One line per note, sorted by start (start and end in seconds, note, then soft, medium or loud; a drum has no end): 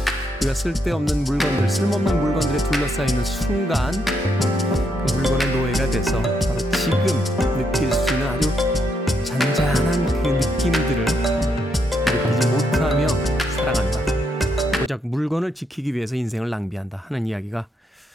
0.00 0.37 G1 medium
0.00 10.04 F3 medium
0.00 1.36 G3 medium
0.00 14.86 A#3 medium
0.00 1.37 C4 medium
0.00 1.38 F4 medium
0.00 10.04 G4 medium
0.00 1.38 A4 medium
0.07 clap medium
0.07 shaker soft
0.41 0.69 G1 medium
0.41 shaker medium
0.59 shaker soft
0.75 0.89 G1 medium
0.75 shaker soft
0.92 mid tom medium
1.07 1.54 G1 medium
1.07 kick loud
1.07 shaker medium
1.26 shaker soft
1.39 2.03 G3 medium
1.39 2.03 C4 medium
1.39 2.04 F4 medium
1.39 2.04 A4 medium
1.39 clap loud
1.39 shaker soft
1.58 2.03 G2 loud
1.58 mid tom medium
1.75 shaker medium
1.92 shaker soft
2.06 2.53 G1 medium
2.06 4.03 G3 medium
2.06 4.03 C4 medium
2.06 4.04 F4 medium
2.06 4.05 A4 loud
2.06 kick loud
2.06 shaker soft
2.40 mid tom medium
2.40 shaker medium
2.58 3.03 G1 medium
2.58 shaker soft
2.74 clap loud
2.74 shaker soft
3.07 3.35 G1 medium
3.07 shaker medium
3.26 shaker soft
3.41 3.55 G1 medium
3.41 shaker soft
3.74 4.20 G1 medium
3.74 kick loud
3.74 mid tom medium
3.74 shaker medium
3.93 shaker soft
4.06 4.36 G3 medium
4.06 4.37 C4 medium
4.06 4.37 F4 medium
4.06 4.37 A4 medium
4.06 clap loud
4.06 shaker soft
4.25 4.70 G2 loud
4.39 4.69 G3 medium
4.39 4.70 C4 medium
4.39 4.70 F4 medium
4.39 4.70 A4 medium
4.39 mid tom medium
4.39 shaker medium
4.59 shaker soft
4.71 5.20 G1 loud
4.71 6.69 G3 medium
4.71 6.69 C4 medium
4.71 6.70 F4 medium
4.71 kick loud
4.75 6.71 A4 medium
4.75 shaker soft
5.07 mid tom medium
5.07 shaker medium
5.25 5.70 G1 medium
5.25 5.72 C5 medium
5.25 shaker soft
5.41 clap loud
5.41 shaker soft
5.74 6.02 G1 loud
5.74 6.06 G4 medium
5.74 shaker medium
5.92 shaker soft
6.07 6.22 G1 medium
6.07 6.24 G4 medium
6.07 shaker soft
6.24 6.40 D5 medium
6.24 mid tom medium
6.41 6.87 G1 medium
6.41 kick loud
6.41 shaker medium
6.59 shaker soft
6.73 7.36 G3 medium
6.73 7.36 C4 medium
6.73 7.37 F4 medium
6.73 7.37 A4 medium
6.73 clap loud
6.73 shaker soft
6.91 7.37 G2 loud
6.91 7.39 C5 medium
6.91 mid tom medium
7.08 shaker medium
7.26 shaker soft
7.38 7.87 G1 medium
7.38 9.36 G3 medium
7.38 9.36 C4 medium
7.38 9.37 F4 medium
7.38 7.72 G4 medium
7.38 kick loud
7.38 shaker soft
7.42 9.38 A4 loud
7.74 7.91 G4 medium
7.74 mid tom medium
7.74 shaker medium
7.91 8.37 G1 medium
7.91 8.07 D5 medium
7.91 shaker soft
8.08 clap medium
8.08 shaker soft
8.41 8.69 G1 medium
8.41 shaker medium
8.58 9.06 C5 medium
8.58 shaker soft
8.74 8.89 G1 medium
8.74 shaker soft
9.07 9.22 G2 medium
9.07 9.39 G4 medium
9.07 kick loud
9.07 mid tom medium
9.07 shaker medium
9.26 shaker soft
9.39 9.70 G3 medium
9.39 9.70 C4 medium
9.39 9.70 F4 medium
9.39 9.57 G4 loud
9.39 9.71 A4 medium
9.39 clap medium
9.39 shaker soft
9.58 10.03 G1 loud
9.58 9.73 D5 medium
9.73 10.03 G3 medium
9.73 10.04 C4 medium
9.73 10.04 F4 medium
9.73 10.04 A4 medium
9.73 mid tom medium
9.73 shaker medium
9.93 shaker soft
10.05 10.54 A#1 medium
10.05 14.86 D3 medium
10.05 12.03 G3 medium
10.05 12.03 C4 medium
10.05 12.04 F4 medium
10.05 14.86 A4 medium
10.05 kick loud
10.05 shaker soft
10.10 12.05 A4 medium
10.25 10.72 C5 medium
10.41 mid tom medium
10.41 shaker medium
10.58 11.03 A#1 medium
10.58 shaker soft
10.74 11.06 G4 medium
10.74 clap medium
10.74 shaker soft
11.07 11.36 A#1 loud
11.07 11.24 G4 medium
11.07 shaker medium
11.24 11.40 D5 medium
11.24 shaker soft
11.41 11.55 A#1 medium
11.41 shaker soft
11.58 mid tom medium
11.74 12.20 A#1 medium
11.74 kick loud
11.74 shaker medium
11.92 12.39 C5 medium
11.92 shaker soft
12.07 12.70 G3 medium
12.07 12.70 C4 medium
12.07 12.70 F4 medium
12.07 12.71 A4 medium
12.07 clap medium
12.07 shaker soft
12.25 12.70 A#2 loud
12.25 mid tom medium
12.41 12.73 G4 medium
12.41 shaker medium
12.59 shaker soft
12.72 13.20 A#1 medium
12.72 14.69 G3 medium
12.72 14.70 C4 medium
12.72 14.71 F4 medium
12.72 12.91 G4 loud
12.72 kick loud
12.72 shaker soft
12.76 14.71 A4 loud
12.91 13.06 D5 medium
13.07 mid tom medium
13.07 shaker medium
13.25 13.70 A#1 medium
13.25 shaker soft
13.40 clap loud
13.40 shaker soft
13.58 14.06 C5 medium
13.74 14.02 A#1 medium
13.74 shaker medium
13.92 shaker soft
14.07 14.22 A#1 medium
14.07 14.39 G4 medium
14.07 shaker soft
14.41 14.86 A#1 medium
14.41 14.57 G4 loud
14.41 kick loud
14.41 mid tom medium
14.41 shaker medium
14.58 14.73 D5 medium
14.58 shaker soft
14.72 14.86 G3 medium
14.72 14.86 C4 medium
14.72 14.86 F4 medium
14.72 14.86 A4 medium
14.72 clap medium
14.72 shaker soft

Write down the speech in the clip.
우리가 쓸데없는 물건들, 쓸모없는 물건들에 둘러싸여 있는 순간 그 물건의 노예가 돼서 바로 지금 느낄 수 있는 아주 잔잔한 그 느낌들을 어, 느끼지 못하며 살아간다. 고작 물건을 지키기 위해서 인생을 낭비한다 하는 이야기가